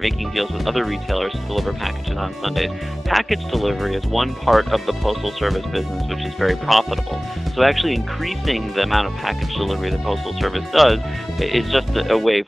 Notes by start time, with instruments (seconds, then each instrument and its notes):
0.00 muted clean electric guitar stroke
0.11 picked electric bass E1, violin section F#4 F#5, muted clean electric guitar stroke, kick, closed hi-hat, muted conga
0.25 clean electric guitar G4 A4 D5
0.35 clean electric guitar G4 A4 D5, open hi-hat, muted conga
0.50 picked electric bass E2, muted clean electric guitar stroke
0.60 picked electric bass D2, muted clean electric guitar stroke, kick, snare, clap, closed hi-hat, high conga
0.75 clean electric guitar G4 A4 D5
0.84 picked electric bass A1, clean electric guitar G4 A4 D5, open hi-hat
0.99 muted clean electric guitar stroke
1.08 muted clean electric guitar stroke, kick, closed hi-hat, muted conga
1.24 clean electric guitar G4 A4 D5
1.33 picked electric bass B1, violin section E4 E5, clean electric guitar G4 A4 D5, open hi-hat, muted conga
1.49 muted clean electric guitar stroke
1.58 picked electric bass E1, muted clean electric guitar stroke, kick, snare, clap, closed hi-hat, high conga
1.72 muted clean electric guitar stroke, high conga
1.83 picked electric bass C#2, clean electric guitar G4 A4 D5, snare, open hi-hat
1.97 muted clean electric guitar stroke
2.07 picked electric bass D2, violin section D4 D5, muted clean electric guitar stroke, kick, closed hi-hat, muted conga
2.21 clean electric guitar E4 F#4 C#5
2.31 clean electric guitar E4 F#4 C#5, open hi-hat, muted conga
2.46 picked electric bass D3, muted clean electric guitar stroke
2.56 picked electric bass F#2, muted clean electric guitar stroke, kick, snare, clap, closed hi-hat, high conga
2.70 clean electric guitar E4 F#4 C#5
2.81 picked electric bass D2, clean electric guitar E4 F#4 C#5, open hi-hat
2.95 muted clean electric guitar stroke
3.05 clean electric guitar E4 F#4 C#5, kick, closed hi-hat, muted conga
3.19 muted clean electric guitar stroke
3.29 picked electric bass E2, violin section F#4 F#5, muted clean electric guitar stroke, open hi-hat, muted conga
3.44 clean electric guitar E4 F#4 C#5
3.54 picked electric bass B1, muted clean electric guitar stroke, kick, snare, clap, closed hi-hat, high conga
3.68 clean electric guitar E4 F#4 C#5, high conga
3.79 picked electric bass G1, clean electric guitar E4 F#4 C#5, snare, open hi-hat
3.93 muted clean electric guitar stroke
4.04 picked electric bass A1, violin section E4 E5, muted clean electric guitar stroke, kick, closed hi-hat, muted conga
4.18 clean electric guitar G4 B4 C#5
4.28 clean electric guitar G4 B4 C#5, open hi-hat, muted conga
4.42 picked electric bass C#2
4.53 muted clean electric guitar stroke, kick, snare, clap, closed hi-hat, high conga
4.66 picked electric bass B1, clean electric guitar G4 B4 C#5
4.77 clean electric guitar G4 B4 C#5, open hi-hat
4.91 picked electric bass A1, muted clean electric guitar stroke
5.01 muted clean electric guitar stroke, kick, closed hi-hat
5.15 picked electric bass A1, clean electric guitar G4 B4 C#5
5.25 clean electric guitar G4 B4 C#5, open hi-hat, muted conga
5.41 picked electric bass C#2
5.51 muted clean electric guitar stroke, kick, snare, clap, closed hi-hat, high conga
5.63 picked electric bass E2, clean electric guitar G4 B4 C#5, high conga
5.75 picked electric bass D2, clean electric guitar E4 F#4 C#5, violin section F#4 F#5, snare, open hi-hat
5.90 picked electric bass C#2, muted clean electric guitar stroke
5.99 picked electric bass D2, muted clean electric guitar stroke, kick, closed hi-hat, muted conga
6.13 clean electric guitar E4 F#4 C#5
6.24 clean electric guitar E4 F#4 C#5, open hi-hat, muted conga
6.37 picked electric bass F#2, muted clean electric guitar stroke
6.47 muted clean electric guitar stroke, kick, snare, clap, closed hi-hat, high conga
6.61 picked electric bass D3, clean electric guitar E4 F#4 C#5
6.73 clean electric guitar E4 F#4 C#5, open hi-hat
6.87 picked electric bass D2, muted clean electric guitar stroke
6.97 muted clean electric guitar stroke, kick, closed hi-hat, muted conga
7.10 picked electric bass D2, clean electric guitar E4 F#4 C#5
7.21 clean electric guitar E4 F#4 C#5, open hi-hat, muted conga, low conga
7.35 picked electric bass E2, muted clean electric guitar stroke
7.45 muted clean electric guitar stroke, kick, snare, clap, closed hi-hat, high conga
7.60 picked electric bass F#2, clean electric guitar E4 F#4 C#5, high conga
7.70 picked electric bass F#1, clean electric guitar E4 F#4 C#5, snare, open hi-hat
7.84 picked electric bass G1, muted clean electric guitar stroke
7.94 picked electric bass A1, violin section G4 G5, muted clean electric guitar stroke, kick, closed hi-hat, muted conga
8.09 clean electric guitar G4 B4 C#5
8.20 clean electric guitar G4 B4 C#5, open hi-hat, muted conga
8.33 picked electric bass C#2, muted clean electric guitar stroke
8.43 muted clean electric guitar stroke, kick, snare, clap, closed hi-hat, high conga
8.57 picked electric bass B1, clean electric guitar G4 B4 C#5
8.67 clean electric guitar G4 B4 C#5, open hi-hat
8.81 picked electric bass A1, muted clean electric guitar stroke
8.92 violin section A4 A5, muted clean electric guitar stroke, kick, closed hi-hat, muted conga
9.05 picked electric bass A1, clean electric guitar G4 B4 C#5
9.16 clean electric guitar G4 B4 C#5, open hi-hat, muted conga
9.31 picked electric bass C#2, muted clean electric guitar stroke
9.41 muted clean electric guitar stroke, kick, snare, clap, closed hi-hat, high conga
9.55 picked electric bass E2, clean electric guitar G4 B4 C#5, high conga
9.66 picked electric bass D2, clean electric guitar E4 F#4 C#5, violin section F#4 F#5, snare, open hi-hat
9.81 picked electric bass C#2, muted clean electric guitar stroke
9.91 picked electric bass D2, muted clean electric guitar stroke, kick, closed hi-hat, muted conga
10.05 clean electric guitar E4 F#4 C#5
10.15 clean electric guitar E4 F#4 C#5, open hi-hat, muted conga
10.29 picked electric bass F#2, muted clean electric guitar stroke
10.40 muted clean electric guitar stroke, kick, snare, clap, closed hi-hat, high conga
10.54 picked electric bass E2, clean electric guitar E4 F#4 C#5
10.63 clean electric guitar E4 F#4 C#5, open hi-hat
10.78 picked electric bass D2, muted clean electric guitar stroke
10.89 picked electric bass B1, violin section E4 E5, muted clean electric guitar stroke, kick, closed hi-hat
11.03 picked electric bass D2, clean electric guitar F#4 A4 E5
11.13 clean electric guitar F#4 A4 E5, open hi-hat, muted conga, low conga
11.27 picked electric bass E2, muted clean electric guitar stroke
11.38 muted clean electric guitar stroke, kick, snare, clap, closed hi-hat, high conga
11.52 picked electric bass D2, clean electric guitar F#4 A4 E5, high conga
11.63 picked electric bass F#1, clean electric guitar F#4 A4 E5, snare, open hi-hat
11.78 picked electric bass G1
11.87 picked electric bass A1, violin section C#4 C#5, muted clean electric guitar stroke, kick, crash, muted conga
12.02 clean electric guitar G4 C#5 F#5
12.12 clean electric guitar G4 C#5 F#5, open hi-hat, muted conga